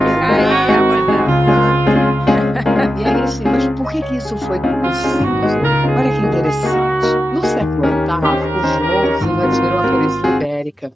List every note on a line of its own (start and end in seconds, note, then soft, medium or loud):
0.00 1.21 G#1 medium
0.00 1.21 G#2 medium
0.00 0.46 C4 medium
0.00 0.43 D#4 medium
0.00 0.47 F4 loud
0.29 0.35 G#3 medium
0.29 0.34 C4 medium
0.29 0.35 D#4 medium
0.29 0.34 F#4 medium
0.29 0.34 A#4 medium
0.38 0.49 G#3 medium
0.38 0.49 C4 medium
0.38 0.49 D#4 medium
0.38 0.49 F#4 medium
0.38 0.49 G#4 medium
0.47 0.68 C4 medium
0.47 0.68 D#4 medium
0.47 0.67 F#4 medium
0.68 0.74 G#3 medium
0.68 0.74 C4 medium
0.68 1.22 C4 medium
0.68 0.74 D#4 medium
0.68 1.22 D#4 medium
0.68 0.74 F#4 medium
0.68 1.22 F#4 loud
0.68 0.74 G#4 medium
0.78 0.89 G#3 medium
0.78 0.89 C4 medium
0.78 0.89 D#4 medium
0.78 0.89 F#4 medium
0.78 0.89 A#4 medium
1.08 1.13 G#3 medium
1.08 1.13 C4 medium
1.08 1.13 D#4 medium
1.08 1.13 F#4 medium
1.08 1.13 G#4 medium
1.17 1.26 G#3 medium
1.17 1.26 C4 medium
1.17 1.26 D#4 medium
1.17 1.26 F#4 medium
1.17 1.26 G#4 medium
1.26 2.80 C#2 medium
1.26 2.80 C#3 medium
1.26 2.40 G#3 medium
1.26 2.41 C4 medium
1.26 2.44 F4 medium
1.47 1.53 G#3 medium
1.47 1.53 C4 medium
1.47 1.53 C#4 medium
1.47 1.53 F4 medium
1.47 1.53 G#4 medium
1.55 1.67 G#3 medium
1.55 1.67 C4 medium
1.55 1.68 C#4 medium
1.55 1.67 F4 medium
1.55 1.67 A#4 medium
1.86 1.92 G#3 medium
1.86 1.92 C4 medium
1.86 1.92 C#4 medium
1.86 1.92 F4 medium
1.86 1.92 G#4 loud
1.95 2.07 G#3 medium
1.95 2.07 C4 medium
1.95 2.07 C#4 medium
1.95 2.07 F4 medium
1.95 2.07 G#4 medium
2.27 2.32 G#3 loud
2.27 2.32 C4 medium
2.27 2.32 C#4 medium
2.27 2.32 F4 medium
2.27 2.32 G#4 loud
2.36 2.47 G#3 medium
2.36 2.47 C4 medium
2.36 2.47 C#4 medium
2.36 2.47 F4 medium
2.36 2.47 G#4 medium
2.66 2.71 G#3 medium
2.66 2.71 C4 medium
2.66 2.71 C#4 medium
2.66 2.71 F4 medium
2.66 2.71 A#4 medium
2.75 2.84 G#3 medium
2.75 2.84 C4 medium
2.75 2.84 C#4 medium
2.75 2.84 F4 medium
2.75 2.84 G#4 medium
2.84 4.38 C#2 medium
2.84 4.39 C#3 medium
3.05 3.11 C4 medium
3.05 3.11 C#4 medium
3.05 3.11 F4 medium
3.05 3.11 G#4 medium
3.14 3.26 C4 medium
3.14 3.26 C#4 medium
3.14 3.26 F4 medium
3.14 3.26 A#4 medium
3.45 3.51 C4 medium
3.45 3.51 C#4 medium
3.45 3.51 F4 medium
3.45 3.51 G#4 medium
3.53 3.65 C4 medium
3.53 3.65 C#4 medium
3.53 3.65 F4 medium
3.53 3.65 G#4 medium
3.84 4.01 D#5 medium
4.02 4.23 C#5 medium
4.25 4.62 G#4 medium
4.42 5.17 C#2 medium
4.42 5.17 C#3 medium
4.64 4.69 C4 medium
4.64 4.69 C#4 medium
4.64 4.69 D#4 medium
4.64 4.69 F4 medium
4.72 4.84 C4 medium
4.72 4.84 C#4 medium
4.72 4.84 D#4 medium
4.72 4.85 G#4 medium
4.82 5.19 G#3 medium
4.82 5.19 C4 medium
4.82 5.19 F4 medium
5.04 5.09 C4 medium
5.04 5.09 C#4 medium
5.04 5.09 D#4 medium
5.04 5.09 G#4 medium
5.12 5.22 C4 medium
5.12 5.22 C#4 medium
5.12 5.22 D#4 medium
5.12 5.22 F4 medium
5.20 5.58 G#1 medium
5.20 5.58 G#2 medium
5.20 5.59 B3 medium
5.20 5.59 D#4 medium
5.20 5.44 F#4 medium
5.42 5.54 G#3 medium
5.42 5.54 B3 medium
5.42 5.54 D#4 medium
5.42 5.54 F#4 medium
5.42 5.62 G#4 medium
5.61 5.98 C#2 medium
5.61 5.98 C#3 medium
5.61 5.83 D#4 medium
5.61 5.99 F4 medium
5.61 5.84 A#4 loud
5.83 5.94 B3 medium
5.83 5.95 C#4 medium
5.83 5.95 D#4 medium
5.83 6.59 D#4 medium
5.83 5.95 F4 medium
5.83 6.38 G#4 loud
6.02 7.57 C#2 medium
6.02 7.57 C#3 medium
6.23 6.29 A#3 medium
6.23 6.29 D#4 medium
6.23 6.29 F#4 medium
6.23 6.29 G#4 medium
6.32 6.44 A#3 medium
6.32 6.44 D#4 medium
6.32 6.44 F#4 medium
6.32 6.44 G#4 medium
6.44 6.63 G#4 medium
6.63 6.69 A#3 medium
6.63 7.40 A#3 medium
6.63 6.69 D#4 medium
6.63 7.40 D#4 medium
6.63 6.69 F#4 medium
6.63 7.44 F#4 medium
6.63 6.69 G#4 medium
6.72 6.84 A#3 medium
6.72 6.84 D#4 medium
6.72 6.84 F#4 medium
6.72 6.84 A#4 medium
7.03 7.14 A#3 medium
7.03 7.14 D#4 medium
7.03 7.14 F#4 medium
7.03 7.14 A#4 medium
7.43 7.54 A#3 medium
7.43 7.54 D#4 medium
7.43 7.54 F#4 medium
7.43 7.54 G#4 medium
7.60 9.17 D#2 medium
7.60 9.17 D#3 medium
7.83 7.89 C#4 medium
7.83 7.89 D#4 medium
7.83 7.89 G4 medium
7.83 7.89 A#4 medium
7.91 8.03 C#4 medium
7.91 8.03 D#4 medium
7.91 8.03 G4 medium
7.91 8.04 A#4 medium
8.22 8.28 C#4 medium
8.22 8.28 D#4 medium
8.22 8.28 G4 medium
8.22 8.40 G4 medium
8.22 8.28 A#4 medium
8.32 8.44 C#4 medium
8.32 8.44 D#4 medium
8.32 8.44 G4 medium
8.32 8.44 C5 medium
8.41 8.80 C#4 medium
8.41 8.80 G4 medium
8.41 8.80 A#4 medium
8.63 8.74 C#4 medium
8.63 8.74 D#4 medium
8.63 8.74 G4 medium
8.63 8.75 C5 medium
8.81 9.18 C#4 medium
8.81 9.18 G4 medium
8.81 9.18 A#4 medium
9.03 9.14 C#4 medium
9.03 9.15 D#4 medium
9.03 9.14 G4 medium
9.03 9.14 C#5 medium
9.21 10.45 G#1 medium
9.21 10.45 G#2 medium
9.21 10.38 A#3 medium
9.21 10.38 C4 medium
9.21 10.42 F4 medium
9.43 9.49 C4 medium
9.43 9.49 F4 medium
9.43 9.49 F#4 medium
9.43 9.49 A#4 medium
9.52 9.64 C4 medium
9.52 9.64 F4 medium
9.52 9.64 F#4 medium
9.52 9.64 A#4 medium
9.84 9.89 C4 medium
9.84 9.89 F4 medium
9.84 9.89 F#4 medium
9.84 9.89 A#4 medium
9.92 10.04 C4 medium
9.92 10.04 F4 medium
9.92 10.04 F#4 medium
9.92 10.04 A#4 medium
10.24 10.35 C4 medium
10.24 10.35 F4 medium
10.24 10.35 F#4 medium
10.24 10.35 G#4 loud